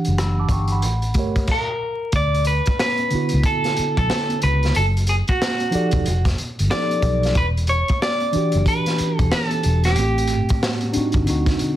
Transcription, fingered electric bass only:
0, 0, Header, 1, 3, 480
1, 0, Start_track
1, 0, Key_signature, 2, "major"
1, 0, Tempo, 652174
1, 1573, Time_signature, 4, 2, 24, 8
1, 8656, End_track
2, 0, Start_track
2, 0, Title_t, "Fingered electric bass"
2, 0, Program_c, 0, 33
2, 56, Note_on_c, 0, 30, 69
2, 336, Note_off_c, 0, 30, 0
2, 364, Note_on_c, 0, 31, 72
2, 623, Note_off_c, 0, 31, 0
2, 623, Note_on_c, 0, 33, 92
2, 852, Note_off_c, 0, 33, 0
2, 852, Note_on_c, 0, 31, 72
2, 1061, Note_off_c, 0, 31, 0
2, 1573, Note_on_c, 0, 38, 78
2, 1910, Note_off_c, 0, 38, 0
2, 2454, Note_on_c, 0, 37, 78
2, 2527, Note_off_c, 0, 37, 0
2, 2928, Note_on_c, 0, 35, 76
2, 3004, Note_off_c, 0, 35, 0
2, 3263, Note_on_c, 0, 37, 89
2, 3467, Note_off_c, 0, 37, 0
2, 3504, Note_on_c, 0, 30, 88
2, 3837, Note_off_c, 0, 30, 0
2, 4368, Note_on_c, 0, 28, 90
2, 4444, Note_off_c, 0, 28, 0
2, 4469, Note_on_c, 0, 29, 115
2, 4670, Note_off_c, 0, 29, 0
2, 4857, Note_on_c, 0, 31, 86
2, 4929, Note_off_c, 0, 31, 0
2, 5177, Note_on_c, 0, 35, 94
2, 5383, Note_off_c, 0, 35, 0
2, 5419, Note_on_c, 0, 28, 86
2, 5754, Note_off_c, 0, 28, 0
2, 6292, Note_on_c, 0, 30, 95
2, 6366, Note_off_c, 0, 30, 0
2, 6772, Note_on_c, 0, 28, 84
2, 6846, Note_off_c, 0, 28, 0
2, 7105, Note_on_c, 0, 28, 96
2, 7342, Note_off_c, 0, 28, 0
2, 7342, Note_on_c, 0, 33, 83
2, 7676, Note_off_c, 0, 33, 0
2, 8208, Note_on_c, 0, 31, 87
2, 8284, Note_off_c, 0, 31, 0
2, 8306, Note_on_c, 0, 38, 86
2, 8508, Note_off_c, 0, 38, 0
2, 8656, End_track
3, 0, Start_track
3, 0, Title_t, "Muted fingered electric bass strokes"
3, 2306, Note_on_c, 9, 29, 46
3, 2380, Note_off_c, 9, 29, 0
3, 2787, Note_on_c, 9, 29, 47
3, 2860, Note_off_c, 9, 29, 0
3, 4228, Note_on_c, 9, 29, 46
3, 4301, Note_off_c, 9, 29, 0
3, 4710, Note_on_c, 9, 29, 50
3, 4784, Note_off_c, 9, 29, 0
3, 6147, Note_on_c, 9, 29, 50
3, 6220, Note_off_c, 9, 29, 0
3, 6624, Note_on_c, 9, 29, 46
3, 6698, Note_off_c, 9, 29, 0
3, 8067, Note_on_c, 9, 29, 51
3, 8140, Note_off_c, 9, 29, 0
3, 8544, Note_on_c, 9, 29, 45
3, 8618, Note_off_c, 9, 29, 0
3, 8656, End_track
0, 0, End_of_file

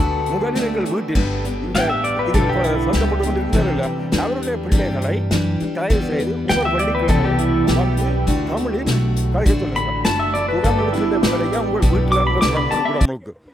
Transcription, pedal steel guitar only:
0, 0, Header, 1, 2, 480
1, 0, Start_track
1, 0, Key_signature, 1, "major"
1, 0, Tempo, 592885
1, 936, Time_signature, 4, 2, 24, 8
1, 10569, End_track
2, 0, Start_track
2, 0, Title_t, "Pedal steel guitar"
2, 0, Program_c, 0, 26
2, 0, Note_on_c, 0, 69, 73
2, 368, Note_off_c, 0, 69, 0
2, 368, Note_on_c, 0, 67, 73
2, 661, Note_off_c, 0, 67, 0
2, 1420, Note_on_c, 0, 79, 96
2, 1531, Note_off_c, 0, 79, 0
2, 1534, Note_on_c, 0, 76, 90
2, 1652, Note_off_c, 0, 76, 0
2, 1652, Note_on_c, 0, 74, 81
2, 1771, Note_off_c, 0, 74, 0
2, 1774, Note_on_c, 0, 71, 72
2, 1892, Note_off_c, 0, 71, 0
2, 1900, Note_on_c, 0, 69, 73
2, 2015, Note_off_c, 0, 69, 0
2, 2019, Note_on_c, 0, 67, 82
2, 2135, Note_off_c, 0, 67, 0
2, 2144, Note_on_c, 0, 64, 82
2, 2374, Note_off_c, 0, 64, 0
2, 2381, Note_on_c, 0, 67, 86
2, 3789, Note_off_c, 0, 67, 0
2, 5258, Note_on_c, 0, 79, 102
2, 5375, Note_off_c, 0, 79, 0
2, 5386, Note_on_c, 0, 76, 92
2, 5499, Note_off_c, 0, 76, 0
2, 5501, Note_on_c, 0, 74, 78
2, 5617, Note_off_c, 0, 74, 0
2, 5624, Note_on_c, 0, 71, 79
2, 5738, Note_off_c, 0, 71, 0
2, 5744, Note_on_c, 0, 69, 92
2, 5859, Note_off_c, 0, 69, 0
2, 5865, Note_on_c, 0, 67, 88
2, 5979, Note_off_c, 0, 67, 0
2, 5985, Note_on_c, 0, 64, 99
2, 6215, Note_off_c, 0, 64, 0
2, 6221, Note_on_c, 0, 67, 89
2, 6686, Note_off_c, 0, 67, 0
2, 7902, Note_on_c, 0, 83, 108
2, 8132, Note_off_c, 0, 83, 0
2, 8136, Note_on_c, 0, 81, 99
2, 8253, Note_on_c, 0, 76, 90
2, 8254, Note_off_c, 0, 81, 0
2, 8368, Note_on_c, 0, 74, 97
2, 8373, Note_off_c, 0, 76, 0
2, 8485, Note_off_c, 0, 74, 0
2, 8488, Note_on_c, 0, 71, 91
2, 8610, Note_off_c, 0, 71, 0
2, 8612, Note_on_c, 0, 69, 89
2, 8730, Note_on_c, 0, 67, 67
2, 8732, Note_off_c, 0, 69, 0
2, 8847, Note_on_c, 0, 64, 83
2, 8851, Note_off_c, 0, 67, 0
2, 9086, Note_off_c, 0, 64, 0
2, 9094, Note_on_c, 0, 67, 100
2, 9562, Note_off_c, 0, 67, 0
2, 9811, Note_on_c, 0, 86, 102
2, 9929, Note_off_c, 0, 86, 0
2, 9932, Note_on_c, 0, 83, 97
2, 10043, Note_off_c, 0, 83, 0
2, 10046, Note_on_c, 0, 86, 92
2, 10169, Note_off_c, 0, 86, 0
2, 10174, Note_on_c, 0, 83, 77
2, 10288, Note_on_c, 0, 81, 79
2, 10293, Note_off_c, 0, 83, 0
2, 10406, Note_on_c, 0, 76, 99
2, 10410, Note_off_c, 0, 81, 0
2, 10521, Note_off_c, 0, 76, 0
2, 10524, Note_on_c, 0, 74, 101
2, 10569, Note_off_c, 0, 74, 0
2, 10569, End_track
0, 0, End_of_file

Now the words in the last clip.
முதலில் எங்கள் வீட்டில் இந்த இதில் சத்தம் போட்டு கொண்டிருக்கிறார்கள் அவருடைய பிள்ளைகளை தயவு செய்து ஒவ்வொரு வெள்ளிக்கிழமையும் வந்து தமிழில் கதைக்க சொல்லுங்கள். குடமுழுக்கின்ற முதலையா உங்கள் வீட்டில் முதல் தொடங்கணும் குடமுழுக்கு.